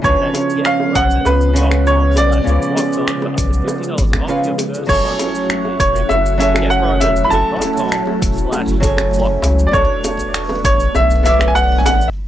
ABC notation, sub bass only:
X:1
M:4/4
L:1/16
Q:1/4=99
K:F#m
V:1 name="Sub bass" clef=bass
C,, z4 z B,,,2 C,,6 B,,,2 | C,, z4 z B,,,2 z2 G,,,2 z4 | F,,, z4 z E,,,2 F,,,6 E,,,2 | F,,, z4 z E,,,2 z F,,,4- F,,, C,,2 |
B,,, z4 z A,,,2 B,,,6 A,,,2 |]